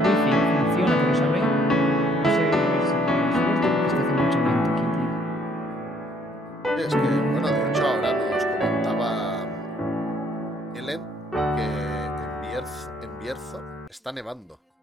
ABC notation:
X:1
M:4/4
L:1/16
Q:1/4=109
K:D
V:1 name="Grand piano"
[A,D]2 [E,C]4 [D,B,]4 [C,A,]2 [E,C]3 z | [^G,E]2 [F,D]4 [E,C]2 [E,B,]2 [F,D]4 [E,C]2- | [E,C]2 z12 z2 | [DB]2 [CA]4 [Ec]2 [Fd]2 [Ge]2 [Fd]2 [Ec]2- |
[Ec]12 z4 | [FAdf]16 |]
V:2 name="Grand piano" clef=bass
[A,,E,C]2 z2 [A,,E,C]2 z8 z2 | z2 [E,^G,B,]2 z8 [E,G,B,]2 z2 | [A,,E,C]16 | z2 [D,F,A,]12 [A,,E,C]2 |
z6 [A,,E,C]2 z8 | D,,16 |]